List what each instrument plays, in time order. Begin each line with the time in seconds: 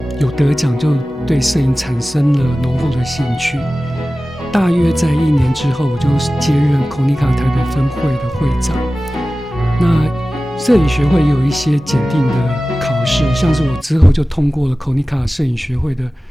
Already playing: double bass section B1, cello section B2, harp B2, bassoon D#3, clarinet B3, french horn section F#4, flute section C#5, violin section C#5
0.09 harp B3
0.31 viola section D#3, bassoon D#3, clarinet B3, harp D#4, violin section D#4 F#4 B4, flute section B4
0.53 harp F#4
0.74 viola section F#3, violin section D#4 F#4, harp B4
0.96 harp F#4
1.15 double bass section B1, cello section B2, harp B2, viola section G#3
1.36 harp B3
1.56 viola section F#3, violin section D#4 F#4, harp D#4
1.77 harp F#4
1.98 violin section D#4 F#4, harp B4
2.18 viola section E3, harp F#4, cor anglais C#5, violin section C#5
2.37 double bass section E1, cello section E2, harp E3, violin section B4, cor anglais B4
2.58 harp E4
2.77 viola section E3 B3, french horn section G#3 B3, violin section E4 G#4, harp B4
2.99 cor anglais F#5, violin section F#5, harp G#5
3.18 viola section E3 B3, french horn section G#3 B3, violin section E4 G#4, harp B4
3.41 harp E4
3.57 double bass section E1, cello section E2, harp E3, cor anglais E5, violin section E5
3.78 harp B3
3.96 viola section E3 B3, french horn section G#3 B3, violin section E4 G#4, harp B4
4.17 cor anglais D#5, violin section D#5, harp G#5
4.38 viola section E3 B3, french horn section G#3 B3, violin section E4 G#4 C#5, harp B4, cor anglais C#5
4.59 harp E4
4.76 double bass section D#2, cello section D#2, harp D#3, cor anglais B4, violin section B4
4.98 harp B3
5.17 viola section F#3 B3, french horn section F#3 B3, violin section B3 F#4, harp B4
5.38 cor anglais A4, violin section A4, harp F#5
5.59 viola section F#3 B3, french horn section F#3 B3, violin section B3 F#4 B4, cor anglais B4, harp B4
5.79 harp B3
5.97 double bass section E1, cello section E2, harp E3, cor anglais G#4, violin section G#4
6.18 harp E4
6.38 french horn section E3 B3, viola section G#3 B3, violin section B3 E4, harp B4
6.58 harp B5
6.78 french horn section E3 B3, viola section G#3 B3, violin section B3 E4, harp B4
6.97 harp E4, violin section G#4, cor anglais G#4
7.15 double bass section B1, harp B2, cello section B2, violin section F#4, cor anglais F#4
7.36 harp B3
7.55 viola section D#3 B3, french horn section D#3 B3, violin section B3 F#4, harp B4
7.75 violin section C#5, cor anglais C#5, harp D#5
7.95 viola section D#3 B3, french horn section D#3 B3, violin section B3 F#4, harp B4
8.18 harp B3
8.34 double bass section B1, cello section B2, harp B2, cor anglais B4, violin section B4
8.55 harp F#3
8.72 french horn section D#3 B3, viola section D#3 B3, violin section B3 F#4, harp B4
8.94 violin section A4, cor anglais A4, harp D#5
9.14 viola section D#3 B3, french horn section D#3 B3, violin section B3 F#4 G#4, cor anglais G#4, harp B4
9.35 harp B3
9.52 double bass section A#1, harp A#2, cello section A#2, cor anglais F#4, violin section F#4
9.73 harp F#3
9.92 french horn section F#3 C#4, viola section F#3, violin section C#4 F#4, harp C#5
10.13 cor anglais F#4, violin section F#4, harp F#5
10.32 viola section F#3, french horn section F#3 C#4, violin section C#4 F#4 G#4, cor anglais G#4, harp C#5
10.53 harp F#3
10.71 double bass section B1, timpani B2, harp B2, cello section B2, cor anglais F#4, violin section F#4
10.90 harp F#3
11.08 french horn section F#3 D#4, viola section F#3, violin section D#4 F#4, harp D#5
11.31 harp F#5
11.50 french horn section F#3 D#4, viola section F#3, violin section D#4 F#4, harp D#5
11.70 harp F#3
11.88 double bass section C#2, cello section C#3, harp C#3, violin section A#4, cor anglais A#4
12.08 harp F#3
12.27 viola section F#3, french horn section F#3 E4, violin section E4 F#4, harp E5
12.47 violin section E5, cor anglais E5, harp F#5
12.68 viola section F#3, french horn section F#3 E4, violin section E4 F#4, harp E5
12.88 harp F#3
13.05 double bass section B1, cello section B2, timpani B2, harp B2, violin section D#5, cor anglais D#5
13.27 harp B3
13.45 french horn section F#3 D#4, viola section F#3 B3, violin section D#4 F#4, harp D#5
13.65 violin section C#5, cor anglais C#5, harp F#5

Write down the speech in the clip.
有得奖就对摄影产生了浓厚的兴趣。大约在一年之后，我就接任孔尼卡台北分会的会长。那摄影学会有一些检定的考试，像是我之后就通过了孔尼卡摄影学会的